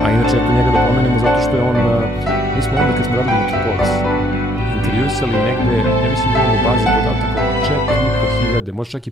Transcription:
Already playing: A2 A3 D4 F#4 A4 C5 F#5
0.00 A3 C4 F#4
0.11 A1
0.23 A3 C4 D4 F#4 A4 C5 A5
0.49 B1 A3 C4 F#4 A4
0.73 A1 A2 D3 A3 C4 D4 F#4 A4 C5 F#5
0.99 A3 C4 F#4 A4
1.24 A3 C4 D4 F#4 A4 C5 D5 F#5
1.28 A4
1.51 F#1 A3 C4 F#4 A4
1.75 G1 F#3 G3 A3 B3 D4 F#4 B4 D5 F#5
2.01 D4 F#4 B4
2.16 G1
2.26 G3 D4 F#4 G4 E5
2.31 B4
2.52 A1 D4 F#4 B4
2.77 G1 F#3 G3 A3 B3 D4 F#4 B4 F#5
2.81 B4
3.04 D4 F#4 B4
3.28 G3 D4 F#4 B4 G5
3.32 B4
3.53 F#1 F#4 G4 B4 E5
3.58 D4
3.79 G1 F#3 G3 A3 B3 D4 F#4 B4 D5
4.04 D4 F#4 B4
4.09 D4
4.19 G1
4.31 G3 D4 F#4 B4
4.57 A1 D4 F#4 G4 B4 G5
4.83 G1 G3 D4 F#4 B4
5.08 D4 F#4 B4
5.33 G3 D4 E4 F#4 B4 C5
5.59 A1 B2 C3 G3 C4 E4 A4 A5
5.84 A2 E3 G3 C4 E4 A4 C5
6.10 G3 C4 E4 A4
6.24 A1
6.35 G3 C4 E4 G4 A4 E5
6.61 A1 C3 G3 B3 C4 E4 A4
6.86 A1 A2 E3 G3 C4 E4 A4 F#5
7.12 G3 C4 E4 A4
7.37 G3 C4 E4 G4 A4 B4 E5 B5
7.63 G1 G3 C4 E4 G4 A4 E5
7.88 A1 A2 D3 A3 C4 F#4 A4 C5 D5 C6
8.13 C4 E4 F#4 A4 C5
8.17 A3
8.28 A1
8.39 A3 C4 F#4 A4

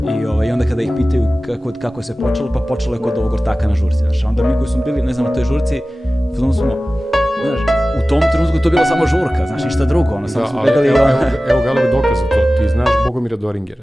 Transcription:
0.00 D3 C#4
0.05 F#4 E5
0.31 D2
0.59 D2
0.82 D3 C#4
0.87 F#4 E5
1.00 D2
2.19 A#1 A#3 A4
2.23 C5 D5
2.50 A#1
2.77 A#1
3.00 A#3 A4
3.05 C5 D5
3.19 A#1
3.59 D2
4.13 B1
4.37 B3 A#4
4.42 C#5 D#5
4.68 B1
4.95 B1
5.18 B3 A#4
5.24 C#5 D#5
5.37 B1
6.04 B1
6.32 F#1
6.46 D#2
6.55 A1 A3 G#4
6.60 B4 C#5
6.86 A1
7.13 A1 C#5
7.37 A3 G#4
7.41 B4 C#5
7.55 A1
7.68 E5
7.96 C#2
8.21 E5
8.74 D3 C#4 F#5
8.78 F#4 E5
9.04 D2
9.31 D2
9.55 D3 C#4
9.60 F#4 E5
9.73 D2
10.67 D5
10.91 A#1 A#3 A4
10.95 C5 D5 E5
11.22 A#1
11.49 A#1 D5
11.73 A#3 A4 C5
11.78 C5 D5
11.91 A#1
12.04 A#4
12.31 D2 C5
12.86 B1 C#5

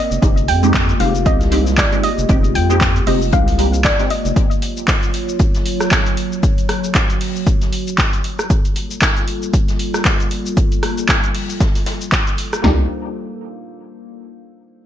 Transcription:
Already playing: G#3 A#3 F4 G4 D#5
0.11 F1, shaker
0.22 F1 G#3 C4 D#4 G4, kick, closed hi-hat, shaker
0.37 closed hi-hat, shaker
0.48 F2 G5, closed hi-hat, open hi-hat
0.63 G#3 C4 D#4 G4, closed hi-hat, shaker
0.74 kick, snare, clap, closed hi-hat, shaker
0.89 closed hi-hat, shaker
0.99 F1 G#3 C4 D#4 G4 F5, closed hi-hat, open hi-hat
1.15 shaker
1.25 C2 G#3 C4 D#4 G4 D#5, kick, closed hi-hat, shaker
1.41 snare, closed hi-hat, shaker
1.51 G#3 C4 D#4 G4, closed hi-hat, open hi-hat
1.67 snare, closed hi-hat, shaker
1.77 D5, kick, snare, clap, closed hi-hat, shaker
1.92 G#3 C4 D#4 G4, closed hi-hat, shaker
2.03 D#5, closed hi-hat, open hi-hat
2.18 F1, shaker
2.29 F1 G#3 C4 D#4 G4, kick, closed hi-hat, shaker
2.44 closed hi-hat, shaker
2.55 F2 G5, closed hi-hat, open hi-hat
2.70 G#3 C4 D#4 G4, closed hi-hat, shaker
2.81 kick, snare, clap, closed hi-hat, shaker
2.96 closed hi-hat, shaker
3.06 F1 G#3 C4 D#4 G4 D#5, open hi-hat
3.22 shaker
3.32 C2 G#3 C4 D#4 G4 F5, kick, closed hi-hat, shaker
3.48 snare, open hi-hat, shaker
3.58 G#3 C4 D#4 G4, closed hi-hat, open hi-hat
3.74 closed hi-hat, shaker
3.84 D5, kick, snare, clap, closed hi-hat, shaker
3.99 G#3 C4 D#4 G4, closed hi-hat, shaker
4.10 D#5, closed hi-hat, open hi-hat
4.25 F1, closed hi-hat, shaker
4.36 F#3 F4 C#5, kick, closed hi-hat, shaker
4.51 closed hi-hat, shaker
4.62 closed hi-hat, open hi-hat
4.77 closed hi-hat, shaker
4.88 kick, snare, clap, closed hi-hat, shaker
5.03 closed hi-hat, shaker
5.14 closed hi-hat, open hi-hat
5.29 shaker
5.39 kick, closed hi-hat, shaker
5.55 snare, closed hi-hat, shaker
5.66 closed hi-hat, open hi-hat
5.80 cross-stick, snare, closed hi-hat, shaker
5.91 kick, snare, clap, closed hi-hat, shaker
6.06 closed hi-hat, shaker
6.17 closed hi-hat, open hi-hat
6.32 shaker
6.43 F#4, kick, closed hi-hat, shaker
6.58 closed hi-hat, shaker
6.69 cross-stick, closed hi-hat, open hi-hat
6.84 closed hi-hat, shaker
6.95 kick, snare, clap, closed hi-hat, shaker
7.10 closed hi-hat, shaker
7.21 open hi-hat
7.36 shaker
7.47 kick, closed hi-hat, shaker
7.61 snare, closed hi-hat, shaker
7.73 closed hi-hat, open hi-hat
7.87 closed hi-hat, shaker
7.98 kick, snare, clap, closed hi-hat, shaker
8.13 closed hi-hat, shaker
8.24 G3 A#3 F4 A4, closed hi-hat, open hi-hat
8.39 cross-stick, shaker
8.50 kick, closed hi-hat, shaker
8.65 closed hi-hat, shaker
8.76 closed hi-hat, open hi-hat
8.91 closed hi-hat, shaker
9.02 kick, snare, clap, closed hi-hat, shaker
9.17 closed hi-hat, shaker
9.28 closed hi-hat, open hi-hat
9.43 shaker
9.54 kick, closed hi-hat, shaker
9.68 snare, closed hi-hat, shaker
9.79 closed hi-hat, open hi-hat
9.94 cross-stick, snare, closed hi-hat, shaker
10.05 kick, snare, clap, closed hi-hat, shaker
10.20 closed hi-hat, shaker
10.31 closed hi-hat, open hi-hat
10.46 shaker
10.57 kick, closed hi-hat, shaker
10.72 closed hi-hat, shaker
10.83 cross-stick, closed hi-hat, open hi-hat
10.98 closed hi-hat, shaker
11.09 kick, snare, clap, closed hi-hat, shaker
11.24 closed hi-hat, shaker
11.34 open hi-hat
11.50 shaker
11.60 kick, snare, closed hi-hat, shaker
11.75 snare, open hi-hat, shaker
11.86 snare, closed hi-hat, open hi-hat
12.01 closed hi-hat, shaker
12.12 kick, snare, clap, closed hi-hat, shaker
12.27 closed hi-hat, shaker
12.38 closed hi-hat, open hi-hat
12.53 cross-stick, closed hi-hat, shaker
12.62 C2 A#3 D4 D#4 G4, snare, floor tom

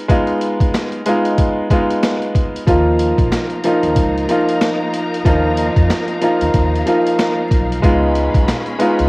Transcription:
0.08 G#3 B3 D#4 F4, kick, closed hi-hat
0.27 closed hi-hat
0.41 closed hi-hat
0.60 kick, closed hi-hat
0.74 snare, clap, closed hi-hat
0.92 closed hi-hat
1.05 G#3 B3 D#4 F4, closed hi-hat
1.25 closed hi-hat
1.38 kick, closed hi-hat
1.70 G#3 B3 D#4 F4, kick, closed hi-hat
1.91 closed hi-hat
2.03 snare, clap, closed hi-hat
2.22 closed hi-hat
2.35 kick, closed hi-hat
2.56 closed hi-hat
2.67 D#2 F3 A#3 D#4 F4 A#4 F5 A#5, kick, closed hi-hat
2.99 closed hi-hat
3.18 A#1, kick, closed hi-hat
3.32 snare, clap, closed hi-hat
3.50 closed hi-hat
3.64 F3 A#3 D#4 F4, closed hi-hat
3.83 D#2, closed hi-hat
3.96 C#2, kick, closed hi-hat
4.18 closed hi-hat
4.29 F3 A#3 D#4 F4, closed hi-hat
4.49 closed hi-hat
4.61 snare, clap, closed hi-hat
4.94 closed hi-hat
5.14 closed hi-hat
5.25 D#2 F3 A#3 D#4 F4, kick, closed hi-hat
5.57 closed hi-hat
5.76 F2, kick, closed hi-hat
5.90 snare, clap, closed hi-hat
6.08 closed hi-hat
6.21 F3 A#3 D#4 F4, closed hi-hat
6.41 D#2, closed hi-hat
6.54 D#2, kick, closed hi-hat
6.76 closed hi-hat
6.86 F3 A#3 D#4 F4, closed hi-hat
7.07 closed hi-hat
7.19 snare, clap, closed hi-hat
7.51 B1, kick, closed hi-hat
7.72 closed hi-hat
7.82 C#2 G#3 B3 C#4 D#4 F4 G#4 B5, kick, closed hi-hat
8.15 closed hi-hat
8.34 B1, kick, closed hi-hat
8.48 snare, clap, closed hi-hat
8.66 closed hi-hat
8.79 G#3 B3 D#4 F4, closed hi-hat
8.99 C#2, closed hi-hat

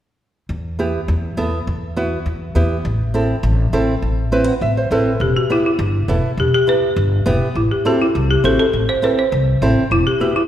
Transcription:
0.49 E2
0.79 B3 E4 G4
1.08 E2
1.37 E2 B3 E4 A4
1.67 E2
1.97 B3 E4 F#4
2.26 E2
2.55 E2 B3 E4 G4
2.85 A1
3.14 C4 E4 A4
3.43 A1
3.73 A1 C4 E4 A4
4.02 A1
4.32 C4 E4 B4
4.47 F#5
4.61 A1 E5
4.77 C5
4.91 A1 C4 E4 A4 B4
5.20 E1 G4
5.37 F#4
5.50 B3 E4 G4
5.66 E4
5.79 G1
6.08 E1 B3 E4 A4
6.37 E1 G4
6.54 G4
6.67 B3 E4 G4 B4
6.96 G1
7.26 E1 B3 E4 G4
7.55 A1 E4
7.71 G4
7.85 C4 E4 F#4 A4
8.01 E4
8.15 C2
8.31 G4
8.44 A1 C4 E4 F#4 A4
8.60 A4
8.73 A1
8.89 C5
9.02 C4 E4 A4 B4
9.19 C5
9.32 C2
9.62 A1 C4 E4 A4
9.91 E1 E4
10.07 G4
10.20 B3 E4 F#4 G4
10.36 E4

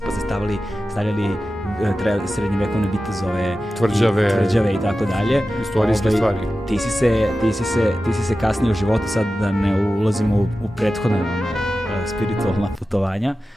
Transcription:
Already playing: A#3 A#4
0.05 F1 G#3 C4 D#4 G4
0.37 G#3 G#4
0.68 G#1 G3 G4
1.00 A#3 A#4
1.22 F#3 A#3 C#4 F4
1.32 D#2 G#3 G#4
1.64 F#3 F#4
1.85 F#3 A#3 C4 F4, muted upright bass stroke
1.95 G#1 A#3 A#4
2.17 F#3 G#3 A#3 C4 F4 G#4
2.27 C2 A#3 A#4
2.49 G#3 G#4
2.60 C#2 F3 A#3 D#4 F4
2.92 G3 G4
3.13 muted upright bass stroke
3.23 G#2 F3 F4
3.56 G#3 G#4
3.87 A#1 G3 G4
4.19 F3 F4
4.40 muted upright bass stroke
4.51 D#2 G3 G4
4.71 E3 G3 A#3 C#4 E4
4.82 A#1 C#4 C#5
5.03 C4 C5
5.15 G#1
5.46 A#3 A#4
5.78 C2 G#3 G#4
6.12 F#1 F4 F5
6.32 A#3 C#4 F4 G4
6.43 G1
6.75 C#4 C#5
7.06 C2 C4 C5
7.27 A#3 C4 E4 G4
7.39 C4 C5
7.59 A#3 A#4
7.70 F2 G#3 C4 D#4 G4
8.03 G#3 G#4
8.34 C2 G3 G4
8.55 G#3 C4 D#4 F4
8.67 G#3 G#4
8.86 C3 A#3 A#4
8.97 F2 G#3 C4 D#4 G4
9.50 A3 A4
9.60 F2
10.14 A#2 C4 C#4 F4 G#4
10.24 A#1
10.56 A1
10.77 G#3 G#4
10.88 F1
11.09 A#3 C4 C#4 F4 G#4
11.21 A#3 A#4
11.41 C4 C5
11.52 F1 B3 B4
11.85 G#3 G#4
12.16 A#1
12.37 A#3 C4 D4 F4 G#4
12.69 D2

